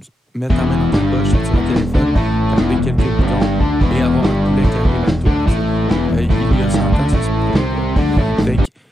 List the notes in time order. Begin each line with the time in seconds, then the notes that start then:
0.50 E1 E2 E3, kick, open hi-hat
0.92 G1 G2 G3, snare, open hi-hat
1.33 A1 A2 A3, kick, open hi-hat
1.54 E1 E2 E3, kick
1.73 E1 E2, snare, open hi-hat
1.94 D2 D3 D4, kick
2.15 A1 A2 A3, kick, open hi-hat
2.56 E1 E2 E3, snare, open hi-hat
2.78 E1 E2
2.98 A1 A2 A3, kick, open hi-hat
3.19 G1 G2 G3, kick
3.40 snare, open hi-hat
3.59 D2 D3 D4, kick
3.80 E1 E2 E3, kick, open hi-hat
4.22 G1 G2 G3, snare, open hi-hat
4.63 A1 A2 A3, kick, open hi-hat
4.83 E1 E2 E3, kick
5.05 E1 E2, snare, open hi-hat
5.26 D2 D3 D4, kick
5.46 A1 A2 A3, kick, open hi-hat
5.88 E1 E2 E3, snare, open hi-hat
6.09 E1 E2
6.30 A1 A2 A3, kick, open hi-hat
6.51 G1 G2 G3, kick
6.72 snare, open hi-hat
6.92 D2 D3 D4, kick
7.13 A1 A2 A3, kick, open hi-hat
7.54 C2 C3 C4, snare, open hi-hat
7.96 D2 D3 D4, kick, open hi-hat
8.17 A1 A2 A3, kick
8.37 A1 A2, snare, open hi-hat
8.58 G1 G2 G3, kick